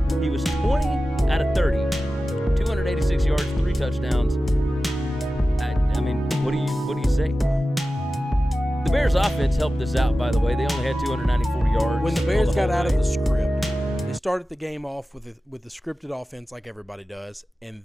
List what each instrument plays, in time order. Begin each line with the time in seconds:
Already playing: 808-style bass C#2, tine electric piano C#3 C#4 D#4 E4 C#5, analog synth pad E3 B3 C#4
0.07 tine electric piano C#3 C#4 D#4 E4, closed hi-hat
0.12 tine electric piano B4
0.46 808-style bass C#2, soft synth lead G#5, snare, closed hi-hat
0.64 808-style bass C#2, kick
0.82 soft synth lead F#5, closed hi-hat
1.17 808-style bass C#2, analog synth pad A#2 G#3, tine electric piano C#3 C#4 E4 F#4 G#4, soft synth lead E5, kick, closed hi-hat
1.22 tine electric piano A#4
1.55 808-style bass C#2, soft synth lead C#5, kick, closed hi-hat
1.92 snare, closed hi-hat
2.28 808-style bass G#2, soft synth lead A#4, closed hi-hat
2.47 808-style bass C#2, kick
2.66 closed hi-hat
3.00 808-style bass C#2, tine electric piano C#3 C#4 E4 F#4 G#4, kick, closed hi-hat
3.05 tine electric piano C#5
3.20 kick
3.38 snare, closed hi-hat
3.57 808-style bass C#2, kick
3.75 closed hi-hat
4.10 808-style bass C#2, analog synth pad B2 B3 D#4, tine electric piano C#3 C#4 D#4 F#4, kick, closed hi-hat
4.14 tine electric piano A4
4.48 808-style bass C#2, kick, closed hi-hat
4.84 snare, closed hi-hat
5.21 tine electric piano D#5, closed hi-hat
5.39 808-style bass C#2, kick
5.59 tine electric piano F#5, closed hi-hat
5.76 808-style bass C#2, kick
5.93 tine electric piano C#3 C#4 D#4 F#4 G#5, closed hi-hat
5.97 tine electric piano G#3
6.31 808-style bass C#3, tine electric piano A5, snare, closed hi-hat
6.67 tine electric piano B5, open hi-hat
7.03 808-style bass C#2, tine electric piano C#3 B3 C#4 E4, analog synth pad E3 B3, kick, closed hi-hat
7.07 tine electric piano B4
7.40 808-style bass C#3, soft synth lead E5, kick, closed hi-hat
7.77 soft synth lead G#5, snare, closed hi-hat
7.96 808-style bass E2
8.14 808-style bass C#3, closed hi-hat
8.32 808-style bass C#2, kick
8.51 soft synth lead F#5, closed hi-hat
8.85 808-style bass C#2, tine electric piano C#3 B3 C#4 E4, soft synth lead E5, kick, closed hi-hat
8.90 tine electric piano B4
9.05 kick
9.23 snare, closed hi-hat
9.42 808-style bass C#2, kick
9.60 closed hi-hat
9.95 808-style bass C#2, tine electric piano C#3 C#4 D#4 E4, analog synth pad C#4, kick, closed hi-hat
10.00 tine electric piano C#5
10.33 808-style bass C#2, soft synth lead G#5, kick, closed hi-hat
10.69 soft synth lead B5, snare, closed hi-hat
11.06 closed hi-hat
11.25 808-style bass C#2, kick
11.44 soft synth lead A5, closed hi-hat
11.61 808-style bass C#2, kick
11.78 tine electric piano C#3 C#4 D#4 E4, soft synth lead G#5, closed hi-hat
11.82 tine electric piano B4
12.16 808-style bass C#2, soft synth lead B4, snare, closed hi-hat
12.34 808-style bass C#2, kick
12.53 soft synth lead B4, closed hi-hat
12.88 808-style bass C#2, analog synth pad A#2 G#3, tine electric piano C#3 C#4 E4 F#4 G#4, soft synth lead D#5, kick, closed hi-hat
12.92 tine electric piano A#4
13.26 808-style bass C#2, kick, closed hi-hat
13.63 snare, closed hi-hat
13.99 808-style bass G#2, closed hi-hat